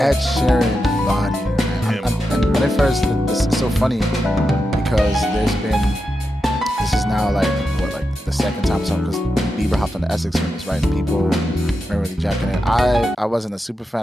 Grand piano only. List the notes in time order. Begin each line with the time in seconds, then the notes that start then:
4.99 D#5
5.14 G#5
5.23 F#5
5.73 G#5
6.44 A5
6.61 B5
6.78 G#5
6.93 F#5
7.42 C#5
12.78 D#5
12.95 G#5
13.03 F#5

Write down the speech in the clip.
Ed Sheeran bodied it, man. I'm- I'm- and when it first, th- this so funny because there's been, this is now like what, like the second time because when Bieber hopped on the Essence remix, right, and people Mm-hmm. weren't really jacking it. I I wasn't a super fan.